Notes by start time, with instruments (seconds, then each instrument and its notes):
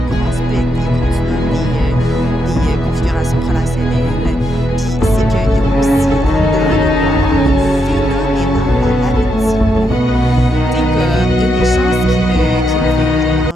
Already playing: sub bass B1, viola section B3, analog synth pad G#4, violin section B4 D#5
0.09 double bass section E1, sub bass E1, cello section E2, analog synth pad E3 B3 G#4 B4, french horn section G#3 E4, viola section G#3, violin section G#4 G#5, taiko
0.25 viola section B3, violin section B4 E5
0.41 viola section G#3, violin section G#4 G#5
0.56 viola section B3, violin section B4 E5, taiko
0.72 viola section G#3, violin section G#4 G#5
0.87 viola section B3, violin section B4 E5, taiko mid
1.03 viola section G#3, violin section G#4 G#5, taiko
1.17 viola section B3, violin section B4 E5
1.32 viola section G#3, violin section G#4 G#5
1.47 viola section B3, violin section B4 E5, taiko mid
1.63 viola section G#3, violin section G#4 G#5, taiko mid
1.79 viola section B3, violin section B4 E5, taiko
1.95 viola section G#3, violin section G#4 G#5, taiko mid
2.10 viola section B3, violin section B4 E5
2.25 viola section G#3, violin section G#4 G#5
2.41 viola section B3, violin section B4 E5
2.56 viola section G#3, violin section G#4 G#5, taiko
2.71 viola section B3, violin section B4 E5
2.87 viola section G#3, violin section G#4 G#5
3.02 viola section B3, violin section B4 E5, taiko
3.18 viola section G#3, violin section G#4 G#5
3.33 viola section B3, violin section B4 E5, taiko mid
3.48 viola section G#3, violin section G#4 G#5, taiko
3.63 viola section B3, violin section B4 E5
3.78 viola section G#3, violin section G#4 G#5
3.94 viola section B3, violin section B4 E5, taiko mid
4.09 viola section G#3, violin section G#4 G#5, taiko mid
4.24 viola section B3, violin section B4 E5, taiko
4.39 viola section G#3, violin section G#4 G#5, taiko mid
4.55 viola section B3, violin section B4 E5
4.70 viola section G#3, violin section G#4 G#5
4.86 viola section B3, violin section B4 E5
5.00 sub bass F#1, double bass section F#2, cello section A2, analog synth pad C#3 C#4 F#4 A4, french horn section A3, viola section A4, violin section C#5 A5, taiko, impact
5.17 double bass section F#2, viola section A4
5.32 double bass section F#2, viola section A4
5.47 double bass section F#2, viola section A4, taiko
5.61 double bass section F#2, cello section C#3, french horn section C#4, viola section A4
5.78 double bass section F#2, viola section A4, taiko rim
5.94 double bass section F#2, viola section A4
6.09 double bass section F#2, viola section A4, taiko low
6.23 double bass section F#2, cello section D#3, french horn section D#4, viola section A4, taiko
6.39 double bass section F#2, viola section A4, taiko low
6.70 double bass section F#2, viola section A4, taiko
6.85 taiko low
7.00 double bass section F#2, viola section A4
7.15 double bass section F#2, viola section A4, taiko
7.31 double bass section F#2, viola section A4, taiko low
7.46 double bass section F#2, cello section C#3, french horn section C#4, viola section A4, taiko
7.62 double bass section F#2, viola section A4
7.77 double bass section F#2, viola section A4
7.92 double bass section F#2, viola section A4, taiko
8.08 double bass section F#2, viola section A4
8.23 double bass section F#2, viola section A4
8.38 double bass section F#2, viola section A4
8.54 double bass section F#2, viola section A4, taiko low
8.67 double bass section F#2, cello section B2, french horn section B3, viola section A4, taiko
8.84 double bass section F#2, viola section A4, taiko low
9.14 double bass section F#2, viola section A4, taiko
9.30 cello section A2, french horn section A3, taiko low
9.46 double bass section F#2, viola section A4
9.60 double bass section F#2, viola section A4, taiko
9.76 double bass section F#2, viola section A4, taiko low
9.89 sub bass B1, double bass section B1, cello section B2, analog synth pad D#3 B3 F#4 B4, french horn section B3, viola section B4, violin section D#5 F#5, taiko
10.06 double bass section B1, viola section B4
10.22 double bass section B1, viola section B4
10.36 double bass section B1, viola section B4, taiko
10.50 double bass section B1, cello section D#3, french horn section D#4, viola section B4
10.67 double bass section B1, viola section B4
10.83 double bass section B1, viola section B4
10.98 double bass section B1, viola section B4, taiko low
11.13 double bass section B1, cello section F#3, french horn section F#4, viola section B4, taiko
11.28 double bass section B1, viola section B4, taiko low
11.59 double bass section B1, viola section B4, taiko
11.75 taiko low
11.90 double bass section B1, viola section B4
12.05 double bass section B1, viola section B4, taiko
12.20 double bass section B1, viola section B4, taiko low
12.35 double bass section B1, cello section D#3, french horn section D#4, viola section B4, taiko
12.51 double bass section B1, viola section B4
12.66 double bass section B1, viola section B4
12.81 double bass section B1, viola section B4, taiko
12.96 double bass section B1, viola section B4
13.12 double bass section B1, viola section B4
13.28 double bass section B1, viola section B4
13.43 double bass section B1, viola section B4, taiko low